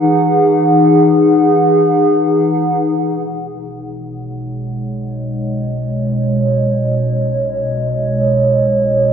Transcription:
Already playing: E3 D#4 G#4 F#5
2.97 B1 B2
3.60 C#5
3.80 G#3
4.45 D#5

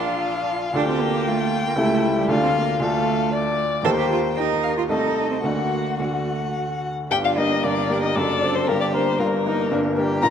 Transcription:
Already playing: A#1 D4 F4 A#4
0.00 F5
0.73 D2 D4 F4 G4 A4 G5
0.89 C4
1.01 A#3
1.27 A3 F4
1.66 A#3
1.76 C#2 A3 E4 G4 A4
2.17 G3
2.28 D2 A3 D4 F4 A4 F5
2.44 C4
2.56 A#3
2.80 D2 A3 D4 F4 A4 F5
3.32 D5
3.83 D#2 A#3 D#4 G4 A4 C5 G5
3.99 G4
4.11 F4
4.36 D#4 A#4 G5
4.63 F5
4.77 F4
4.89 C2 A3 D#4 A4 D#5
5.18 D#5
5.31 C4
5.43 D2 A3 A#3 D4 F#4 F#5
5.99 D2 A3 D4 F#4 F#5
6.08 A#3
6.16 A3
7.11 G1 G2 D4 G4 G5
7.25 F4 F5
7.37 A#3 D4 D#4 G4 D#5
7.62 G1 G2 D4 A#4 D5
7.89 A#3 D4 G4
8.03 D#4 D#5
8.15 F#1 F#2 D4 A4 D5
8.42 C4 D4 A4
8.55 C4 C5
8.67 G1 G2 A#3 G4 A#4
8.81 D4 D5
8.93 A#3 C4 D4 A#4 C5
9.19 G1 G2 A#3 F4 A#4
9.46 A#3 D4 D#4 A#4
9.71 G1 G2 D4
9.97 A#3 D4 G4 A#4
10.22 A#1 A#2 F4 A#4 A#5

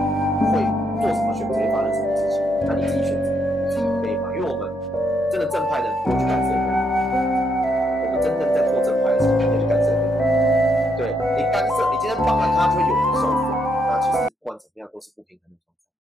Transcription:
Already playing: G1 G5
0.41 A3
0.96 F5
1.49 G4 C5 E5
2.05 D5
2.61 F#1 C#5
3.76 A#3
4.93 A#4 C#5 D5
5.50 A5
6.05 C2 F#5
7.13 C4
7.64 E5
8.16 B4 D5
8.67 C5
9.19 A1
9.68 D5
10.20 C4 E5
11.20 B4 E5 F#5
11.70 C6
12.18 D2 A5
12.90 B5
13.04 C6
13.13 C4 D6
13.25 C6
13.32 B5
13.43 A5
13.53 F#5
13.65 G5
14.13 B4 E5 F#5

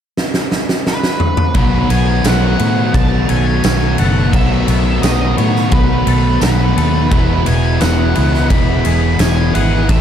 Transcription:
0.17 snare
0.34 snare
0.52 snare
0.69 snare
0.87 B4, snare
1.03 snare
1.20 mid tom
1.37 mid tom
1.54 B1 B2 D#3 F#3 A3 B3 D#4 F#4 B4, kick, ride
1.58 B3
1.89 B1 A3 B3 F#4 G#5, ride
1.93 F#3
2.24 B1 B2 D#3 F#3 A3 B3 F#4 F#5, snare, ride, tambourine
2.59 A2 F#3 A3 B3 F#4, ride
2.94 B1 B2 F#3 B3 A5, kick, ride
3.28 B1 F#3 B3 A4 G#5, ride
3.63 B1 B2 D#3 F#3 A3 B3 F#4, snare, ride, tambourine
3.98 F#1 F#3 A3 B3 F#4 A4 F#5, ride
4.32 B1 B2 D#3 F#3 A3 B3 D#4 F#4 E5, kick, ride
4.68 B1 F#3 A3 B3 F#4, ride
5.02 B1 B2 D#3 F#3 A3 B3 F#4 D#5, snare, ride, tambourine
5.37 A2 F#3 A3 B3 F#4 C#5, ride
5.56 snare
5.71 B1 B2 F#3 B3 B4, kick, ride
6.07 B1 F#3 B3 A4, ride
6.41 B1 B2 D#3 F#3 A3 B3 F#4 B4, snare, ride, tambourine
6.76 D#2 F#3 A3 B3 F#4 A4, ride
7.11 E1 E2 B2 E3 F#3 G#3 B3 E4 B4, kick, ride
7.45 E1 B2 E3 G#3 B3 E4 G#5, ride
7.80 E1 E2 B2 E3 F#3 G#3 B3 E4 F#5, snare, ride, tambourine
8.15 C#2 B2 E3 G#3 B3 E4, ride
8.34 snare
8.50 E1 E2 B2 E3 B5, kick, ride
8.85 E1 B2 E3 G#4, ride
9.19 E1 E2 B2 E3 G#3 B3 E4 G#5, snare, ride, tambourine
9.54 G#1 B2 E3 G#3 B3 E4 G#4 F#5, ride
9.89 A1 A2 E3 A3 C4 E4 E5, kick, ride

